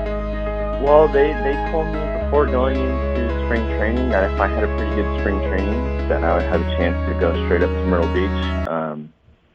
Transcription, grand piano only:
X:1
M:4/4
L:1/16
Q:1/4=111
K:C#dor
V:1 name="Grand piano"
G, G D G G, D G, G D G G, D G, G D G | G, E G, G E G G, E G, G E G G, E G, G | E G G, E G, G E G G, E G, G E G G, E | F, D C D F, C F, D C D F, C F, D C D |]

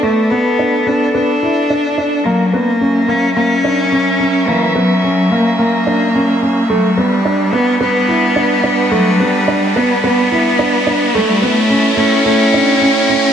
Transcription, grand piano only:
X:1
M:4/4
L:1/8
Q:1/4=108
K:F#phr
V:1 name="Grand piano"
A, B, D B, B, E D D | ^A, B, C A, A, D C C | ^A, B, C A, A, D C C | A, B, D B, B, E D D |
A, B, D B, B, E D D | A, B, C A, A, D C C |]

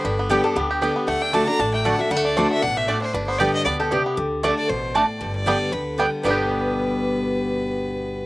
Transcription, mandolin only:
X:1
M:4/4
L:1/8
Q:"Swing" 1/4=232
K:G
V:1 name="Mandolin"
z2 [B,Gdg] z3 [B,Gdg] z | z2 [A,Fda] z3 [A,Fda] z | z2 [A,Fda] z3 [A,Fda] z | z2 [B,Gdg] z3 [B,Gdg] z |
z2 [A,Fda] z3 [A,Fda] z | z2 [B,Gdg] z3 [B,Gdg] z | [B,Gdg]8- | [B,Gdg]8 |]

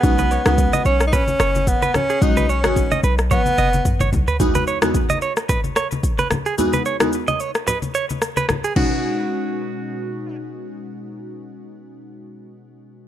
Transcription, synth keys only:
X:1
M:4/4
L:1/16
Q:"Swing 16ths" 1/4=110
K:B
V:1 name="Synth keys"
[G,CDF] z2 [G,CDF] z12 | [G,CDF] z2 [G,CDF] z12 | [E,,G,B,DF] z2 [E,,G,B,DF] z12 | [E,,G,B,DF] z2 [E,,G,B,DF] z12 |
[B,,G,CDF]16- | [B,,G,CDF]16 |]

